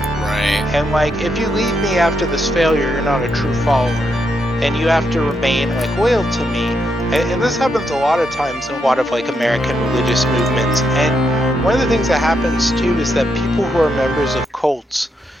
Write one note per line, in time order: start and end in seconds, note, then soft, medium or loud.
0.00 1.05 D1 medium
0.00 1.05 D2 medium
0.00 0.13 A4 medium
0.14 0.26 F#5 medium
0.28 0.40 D5 medium
0.42 0.54 D4 medium
0.55 0.67 A3 medium
0.69 0.81 A2 medium
0.83 0.95 A3 medium
0.96 1.07 A2 medium
1.09 3.16 G1 medium
1.09 3.15 G2 medium
1.23 1.35 D3 medium
1.36 1.48 A#3 medium
1.49 1.61 D4 medium
1.63 1.74 D5 medium
1.75 1.87 G5 medium
1.89 2.01 A#4 medium
2.01 2.13 D5 medium
2.15 2.26 A#4 medium
2.28 2.40 D5 medium
2.40 2.52 A#3 medium
2.54 2.66 D3 medium
2.67 2.79 A#3 medium
2.80 2.92 D3 medium
2.94 3.05 A#3 medium
3.07 3.18 D3 medium
3.20 5.26 A#1 medium
3.20 5.26 A#2 medium
3.33 3.45 G3 medium
3.45 3.57 A#3 medium
3.59 3.71 D4 medium
3.73 3.84 D5 medium
3.86 3.97 G5 medium
3.99 4.11 A#4 medium
4.12 4.24 D5 medium
4.26 4.37 A#4 medium
4.39 4.50 D5 medium
4.52 4.63 A#3 medium
4.65 4.76 G3 medium
4.78 4.90 A#3 medium
4.92 5.03 G3 medium
5.04 5.16 A#3 medium
5.17 5.28 G3 medium
5.30 7.34 A#1 medium
5.30 7.35 A#2 medium
5.43 5.55 F3 medium
5.56 5.68 A#3 medium
5.69 5.81 D4 medium
5.82 5.94 D5 medium
5.96 6.07 F5 medium
6.09 6.20 A#4 medium
6.22 6.33 D5 medium
6.35 6.46 A#4 medium
6.48 6.59 D5 medium
6.61 6.72 A#3 medium
6.73 6.85 F3 medium
6.87 6.98 A#3 medium
7.00 7.11 F3 medium
7.13 7.24 A#3 medium
7.25 7.37 F3 medium
7.38 7.49 D2 medium
7.38 7.49 D3 medium
7.51 7.63 A#3 medium
7.64 7.76 D4 medium
7.78 7.89 D5 medium
7.91 8.02 F5 medium
8.04 8.15 A#4 medium
8.16 8.28 D5 medium
8.29 8.41 D6 loud
8.42 8.54 D5 medium
8.55 8.67 F5 medium
8.68 8.80 D4 medium
8.81 8.93 A#3 medium
8.94 9.06 D4 medium
9.07 9.19 A#3 medium
9.21 9.32 D4 medium
9.34 9.44 A#3 medium
9.46 11.49 C2 loud
9.46 11.50 C3 medium
9.59 9.71 C4 medium
9.72 9.84 A3 medium
9.85 9.97 D#4 medium
9.98 10.09 A4 medium
10.11 10.22 D#5 loud
10.24 10.36 A4 medium
10.37 10.48 D#5 medium
10.50 10.61 A4 medium
10.62 10.74 D#4 medium
10.75 10.87 A3 medium
10.88 11.00 C4 medium
11.01 11.13 A3 medium
11.14 11.26 C4 medium
11.27 11.39 A3 medium
11.40 11.51 C4 medium
11.53 13.56 A#1 medium
11.53 13.56 A#2 medium
11.66 11.78 A#3 medium
11.79 11.91 G3 medium
11.92 12.04 G4 medium
12.04 12.16 A#4 medium
12.17 12.29 D5 medium
12.31 12.42 G4 medium
12.43 12.55 G5 loud
12.56 12.68 G4 medium
12.70 12.81 A#4 medium
12.83 12.94 G3 medium
12.96 13.07 A#3 medium
13.08 13.20 G3 medium
13.22 13.33 A#3 medium
13.34 13.46 G3 medium
13.47 13.58 A#3 medium
13.60 14.45 C2 medium
13.60 14.45 C3 medium
13.73 13.85 G3 medium
13.86 13.98 A3 medium
13.99 14.11 G4 medium
14.12 14.24 A4 medium
14.25 14.37 D#5 medium
14.38 14.45 A4 medium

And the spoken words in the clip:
Right. and like if you leave me after this failure you're not a true follower and you have to remain like loyal to me. And, and this happens a lot of times in a lot of like american religious movements. And one of the things that happens too is that people who are members of cults